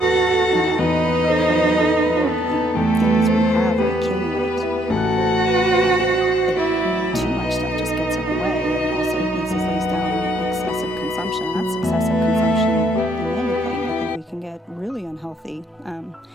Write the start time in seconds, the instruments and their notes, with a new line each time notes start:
Already playing: grand piano E2 A4, cello F#4, violin A4 F#5
0.00 grand piano B4
0.27 grand piano A4
0.53 grand piano D#4
0.78 grand piano E2, cello D#4, violin B4 D#5
1.04 grand piano B4
1.27 grand piano A4, violin C5
1.53 grand piano B4
1.77 grand piano A4, violin B4
2.02 grand piano B4
2.26 cello B3, grand piano A4, violin A4 B4
2.52 grand piano D#4
2.76 grand piano E2, cello A3, violin G4 A4
3.02 grand piano B4
3.27 grand piano A4, violin C5
3.53 grand piano B4
3.78 cello B3, grand piano G4, violin B4
4.07 grand piano B4
4.35 grand piano G4
4.63 grand piano E4
4.90 grand piano A1, cello F#4, violin A4 F#5
5.18 grand piano C5
5.45 grand piano B4, violin B4
5.71 grand piano C5
5.99 grand piano F#4, violin C5
6.28 grand piano C5
6.57 cello E4, grand piano F#4, violin D5 E5
6.85 grand piano F#3
7.13 grand piano B1, cello D#4, violin D#5
7.43 grand piano B4
7.73 grand piano A4
8.02 grand piano B4
8.32 grand piano F#4, violin D#5
8.61 grand piano B4
8.90 grand piano F#4
9.20 grand piano F#3
9.50 grand piano F#2, violin F#5
9.79 grand piano B4
10.09 grand piano A4
10.39 grand piano B4
10.67 grand piano F#4, violin B5
10.96 grand piano B4
11.25 grand piano F#4
11.55 grand piano F#3
11.83 grand piano E2, cello A3, violin A4 E5
12.11 grand piano B4
12.39 grand piano A4
12.68 grand piano B4
12.96 cello B3, grand piano G4, violin G4 B4
13.25 grand piano B4
13.56 grand piano G4
13.89 grand piano E4